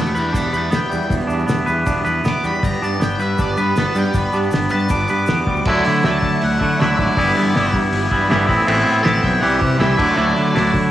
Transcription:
Already playing: E1 E2 E3 B3 D4 E4 G4 B4 E5
0.01 E5 A5
0.06 shaker
0.15 E2 B4 G5, shaker
0.19 B5
0.33 E1 D4 G5 B5, kick, open hi-hat, shaker
0.53 E2 B4 G5, shaker
0.58 B5
0.71 E1 B3, snare, open hi-hat, shaker
0.76 G5
0.90 E2 G3, shaker
1.02 shaker
1.10 E1 E2, kick, open hi-hat, shaker
1.21 shaker
1.27 E2 D4, shaker
1.39 shaker
1.46 E1 B3, snare, open hi-hat, shaker
1.66 E2 B4, shaker
1.86 E1 D4, kick, open hi-hat, shaker
2.05 E2 B4, shaker
2.24 E1 B3, snare, open hi-hat, shaker
2.28 D6
2.44 E2 G3 B5, shaker
2.54 shaker
2.63 G1 G3 B4 A#5, kick, open hi-hat, shaker
2.82 G2 D4 A5, shaker
2.93 shaker
3.00 G1 B3 G5, snare, open hi-hat, shaker
3.11 shaker
3.18 G2 B4 E5, shaker
3.38 G1 D4 D5, kick, open hi-hat, shaker
3.57 G2 B4, shaker
3.76 G1 B3 A4, snare, open hi-hat, shaker
3.95 G2 G3 G4, shaker
4.05 shaker
4.14 G1 G3 B4, kick, open hi-hat, shaker
4.33 G2 D4, shaker
4.43 shaker
4.51 G1 B3, snare, open hi-hat, shaker
4.62 shaker
4.70 G2 B4 A5, shaker
4.80 shaker
4.89 G1 D4 D6, kick, open hi-hat, shaker
5.00 shaker
5.08 G2 B4 D6, shaker
5.18 shaker
5.26 E2 B3, snare, open hi-hat, shaker
5.37 shaker
5.47 D2 G3, kick
5.56 shaker
5.65 D2 D3 F#3 A3 D4 E4 F#4 D5 E5 A5, kick, crash
5.85 D3 A3 D4 E4, open hi-hat
6.03 D2 F#3 A3 D4 E4 A5, snare, open hi-hat
6.08 A6
6.22 D3, kick, open hi-hat
6.42 D2 F#5 F#6, open hi-hat
6.59 D3 A3 D4 E4, kick, open hi-hat
6.79 D2 D3 F#3 A3 D4 E4 E5 E6, snare, open hi-hat
6.97 G#1 A3 D4 E4 D5 D6, kick, open hi-hat
7.14 G1 G2 D3 E3 G3 G4 E5 B5, kick, open hi-hat
7.19 B3 E4
7.28 snare
7.36 G2 E3 G3 B3 E4, open hi-hat
7.54 G1 E3 G3 B3 E4, snare, open hi-hat
7.73 G2, kick, open hi-hat
7.92 G1, open hi-hat
8.11 G2 E3 G3 B3 E4, kick, open hi-hat
8.28 G1 G2 D3 E3 G3 B3 E4, snare, open hi-hat
8.47 A1 A2 E3 B3 C4 E4 A4, kick, open hi-hat
8.67 A1 A2 E3 B3 C4 E4, crash
8.78 snare
8.86 A2 B3 C4 E4, open hi-hat
9.03 A1 E3 B3 C4 E4 A5 A6, snare, open hi-hat
9.23 B1 G5 G6, kick, open hi-hat
9.41 C2 C3 E3 G3 E4 G4 F#5 C6 F#6, open hi-hat
9.45 G4
9.59 C3 G3 E4 G4, kick, open hi-hat
9.78 C2 C3 E3 G3 E4 G4 E5 E6, snare, open hi-hat
9.97 D2 D3 F#3 A3 D4 E4 F#4 D5 A5 D6, kick, crash
10.02 D5
10.16 D2 D3 F#3 A3 D4 E4
10.28 snare
10.34 D3 A3 D4 E4, open hi-hat
10.54 D2 F#3 A3 D4 E4, snare, open hi-hat
10.74 D3, kick, open hi-hat

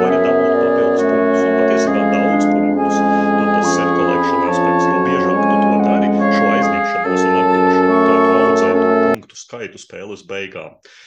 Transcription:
Already playing: F#2 F#3 B3 F#5
0.07 B3 C#4 G#4 E5
0.54 D5
0.98 A3 C#4 F#4 C#5
1.43 A3
1.86 F2 G#3 C#4 G#4 F5
2.31 D4
2.76 G#3 C#4 G#4 G#5
3.62 F3 C#4 C#6
4.06 B5
4.47 F3 C#4 C#5 A5
4.92 F#3
5.35 G#3 G#5
5.79 F#5
6.20 C#5 F5
6.62 G#4
7.04 F#2 F#3 C#4 A4 A5
7.46 F#3
7.89 A3 C#6
8.73 A3 C#4 A4

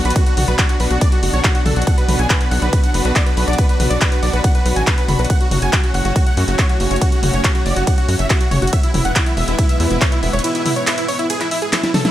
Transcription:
Already playing: B2 D3 F#3 D4 F#4
0.05 B1 B4, closed hi-hat
0.10 closed hi-hat
0.16 F#4, kick, closed hi-hat, ride
0.26 F#4, closed hi-hat
0.37 B1 F#4, open hi-hat, mid tom
0.48 B1 B4, closed hi-hat
0.59 F#4, kick, clap, closed hi-hat, ride
0.69 F#4, closed hi-hat
0.80 B1 B4, open hi-hat
0.91 B1 F#4, closed hi-hat
1.01 D5, kick, closed hi-hat, ride
1.12 F#4, closed hi-hat
1.23 F#1 F#4, open hi-hat
1.33 B1 C#5, closed hi-hat
1.44 F#4, kick, clap, closed hi-hat, ride
1.55 F#4, closed hi-hat
1.65 B1 A4, open hi-hat, mid tom
1.76 B1 F#4, closed hi-hat
1.82 closed hi-hat
1.87 F#5, kick, closed hi-hat, ride
1.98 B4, closed hi-hat
2.08 B1 B4, open hi-hat, mid tom
2.19 B1 G#5, closed hi-hat
2.30 B4, kick, clap, closed hi-hat, ride
2.41 B4, closed hi-hat
2.51 B1 F#5, open hi-hat
2.62 B1 B4, closed hi-hat
2.73 B4, kick, closed hi-hat, ride
2.84 F#5, closed hi-hat
2.94 F#1 B4, open hi-hat
3.05 B1 B4, closed hi-hat
3.15 D5, kick, clap, closed hi-hat, ride
3.26 B4, closed hi-hat
3.37 B1 B4, open hi-hat
3.48 B1 D5, closed hi-hat
3.53 closed hi-hat
3.58 B4, kick, closed hi-hat, ride
3.69 B4, closed hi-hat
3.80 B1 B4, open hi-hat, mid tom
3.90 B1 D5, closed hi-hat
4.01 B4, kick, clap, closed hi-hat, ride
4.12 B4, closed hi-hat
4.23 B1 D5, open hi-hat
4.33 B1 B4, closed hi-hat
4.44 F#5, kick, closed hi-hat, ride
4.55 B4, closed hi-hat
4.65 B1 B4, open hi-hat
4.76 A1 G#5, closed hi-hat
4.87 B4, kick, clap, closed hi-hat, ride
4.98 B4, closed hi-hat
5.08 F#1 B5, open hi-hat, mid tom
5.19 B1 B4, closed hi-hat
5.25 closed hi-hat
5.30 A2 C#3 C#4 F#5, kick, closed hi-hat, ride
5.41 F#4, closed hi-hat
5.51 F#1 F#4, open hi-hat, mid tom
5.62 F#1 G#5, closed hi-hat
5.73 F#4, kick, clap, closed hi-hat, ride
5.84 F#4, closed hi-hat
5.94 F#1 F#5, open hi-hat
6.05 F#1 F#4, closed hi-hat
6.16 F#4, kick, closed hi-hat, ride
6.26 F#5, closed hi-hat
6.37 F#2 F#4, open hi-hat
6.48 F#1 F#4, closed hi-hat
6.59 C#5, kick, clap, closed hi-hat, ride
6.69 F#4, closed hi-hat
6.80 F#1 F#4, open hi-hat
6.91 F#1 C#5, closed hi-hat
6.96 closed hi-hat
7.01 F#4, kick, closed hi-hat, ride
7.12 F#4, closed hi-hat
7.23 F#1 F#4, open hi-hat, mid tom
7.33 F#1 C#5, closed hi-hat
7.44 F#4, kick, clap, closed hi-hat, ride
7.55 F#4, closed hi-hat
7.66 F#1 D5, open hi-hat
7.76 F#1 F#4, closed hi-hat
7.87 F#5, kick, closed hi-hat, ride
7.98 F#4, closed hi-hat
8.08 F#2 F#4, open hi-hat
8.19 F#1 E5, closed hi-hat
8.30 F#4, kick, clap, closed hi-hat, ride
8.41 F#4, closed hi-hat
8.51 F#1 C#5, open hi-hat, mid tom
8.62 F#1 F#4, closed hi-hat
8.67 closed hi-hat
8.73 G#2 B2 E3 B3 E4 E5, kick, closed hi-hat, ride
8.83 E4, closed hi-hat
8.94 E1 E4, open hi-hat, mid tom
9.05 E1 F#5, closed hi-hat
9.16 E4, kick, clap, closed hi-hat, ride
9.26 E4, closed hi-hat
9.37 E1 E5, open hi-hat
9.48 E1 E4, closed hi-hat
9.59 E4, kick, closed hi-hat, ride
9.69 E5, closed hi-hat
9.80 E2 E4, open hi-hat
9.91 E1 E4, closed hi-hat
10.01 C#5, kick, clap, closed hi-hat, ride
10.12 E4, closed hi-hat
10.23 E1 E4, open hi-hat
10.33 E1 C#5, closed hi-hat
10.39 closed hi-hat
10.44 E4, closed hi-hat, ride
10.55 E4, closed hi-hat
10.66 E4, open hi-hat, mid tom
10.76 C#5, closed hi-hat
10.87 E4, clap, closed hi-hat, ride
10.98 E4, closed hi-hat
11.08 C#5, open hi-hat
11.19 E4, closed hi-hat
11.30 G#4, closed hi-hat, ride
11.41 E4, clap, closed hi-hat
11.51 E4, open hi-hat
11.62 G#4, closed hi-hat
11.73 E4, snare, clap, closed hi-hat, ride
11.84 E4, snare, closed hi-hat
11.94 A4, snare, open hi-hat, mid tom
12.05 E4, snare, closed hi-hat

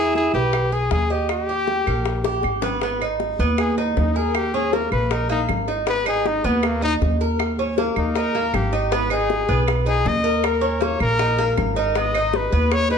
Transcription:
Already playing: E2 E4 G#4
0.15 G#4, high bongo
0.34 B1 G4 B4, high bongo
0.53 high bongo, claves
0.72 G#4, high bongo
0.91 D#2 G#4, high bongo, low bongo
1.10 G4 D#5, high bongo
1.29 G4, high bongo, claves
1.49 G4
1.68 high bongo
1.86 A#1 A#4, high bongo, claves
2.06 high bongo
2.24 G4, high bongo
2.43 G#1, high bongo, claves
2.62 B3, low bongo
2.81 B3, high bongo
3.00 D#4, high bongo, claves
3.20 high bongo
3.39 D#2 B3
3.58 G#4, high bongo, claves
3.78 B3 D#4, high bongo
3.97 D#2 D#4, high bongo, low bongo
4.16 G#4 A#4, high bongo
4.35 G4, high bongo, claves
4.54 C#4 G#4, high bongo
4.73 A#3 A#4, high bongo
4.92 A#1 B4, claves
5.11 D#4 A#4, high bongo
5.29 A#3 D#4, high bongo
5.49 G#1, high bongo, low bongo, claves
5.68 D#4, high bongo
5.87 B3 B4, high bongo
6.06 D#4 G#4, high bongo, claves
6.25 D#4, high bongo
6.44 D#2 B3
6.63 A#3, high bongo, claves
6.82 D#4, high bongo
7.01 D#2, high bongo, low bongo
7.21 A#4, high bongo
7.39 high bongo, claves
7.59 C#4, high bongo
7.78 A#3, high bongo
7.96 D#2 D#4, claves
8.15 D#4 A#4, high bongo
8.35 A#3, high bongo
8.54 G#1 G4, high bongo, low bongo, claves
8.73 D#4, high bongo
8.92 B3 B4, high bongo
9.10 D#4 G#4, high bongo, claves
9.30 high bongo
9.49 B1 B3
9.68 high bongo, claves
9.86 D#4 G#4, high bongo
10.05 D#2 D#5, high bongo, low bongo
10.24 A#4, high bongo
10.44 A#4, high bongo, claves
10.61 C#4, high bongo
10.80 A#3 C#5, high bongo
11.00 A#1 A#4, claves
11.19 D#4, high bongo
11.38 A#3, high bongo
11.57 G#1, high bongo, low bongo, claves
11.76 D#4 A#4, high bongo
11.95 B3 D#5, high bongo
12.15 D#4, high bongo, claves
12.34 B4, high bongo
12.52 D#2 B3
12.71 C#5, high bongo, claves
12.90 D#4 B4, high bongo

